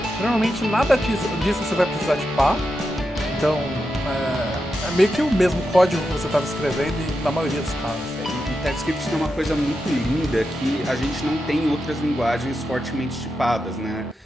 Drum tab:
CC |x-x-x-x-|x-x-x-x-|--------|x-------|
HH |--------|--------|--------|--o-o-o-|
SD |--o---o-|--o---o-|oo------|--o---o-|
T1 |--------|--------|---o----|--------|
T2 |--------|--------|----o---|--------|
FT |--------|--------|------oo|--------|
BD |----oo-o|----oo-o|o---o---|o--oo--o|

CC |--------|--------|--------|x-------|
HH |o-o-o-o-|o-o-o-o-|o-o-o---|--------|
SD |--o---o-|--o---o-|--o---oo|--------|
T1 |--------|--------|--------|--------|
T2 |--------|--------|--------|--------|
FT |--------|--------|--------|--------|
BD |---oo--o|---oo--o|o--oo---|o-------|

CC |--------|
HH |--------|
SD |--------|
T1 |--------|
T2 |--------|
FT |--------|
BD |--------|